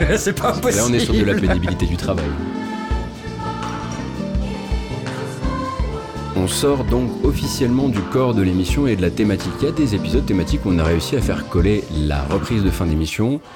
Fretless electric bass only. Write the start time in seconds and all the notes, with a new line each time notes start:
0.02 D2
0.37 D2
0.93 D2
1.11 F2
1.46 F1
2.02 D#2
2.91 A#1
3.27 A#1
3.82 A#1
3.99 C2
4.35 C2
4.91 C3
5.44 D2
5.79 D2
6.16 D2
6.72 D2
6.88 F2
7.24 F1
7.80 D#2
8.69 A#1
9.05 A#1
9.61 A#1
9.77 C2
10.14 C2
10.69 C3
11.22 D2
11.58 D2
11.94 D2
12.50 D2
12.67 F2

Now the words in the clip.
C'est pas Et Là, on est sur de la pénibilité du travail. On sort donc officiellement du corps de l'émission et de la thématique. Il y a des épisodes thématiques où on a réussi à faire coller la reprise de fin d'émission.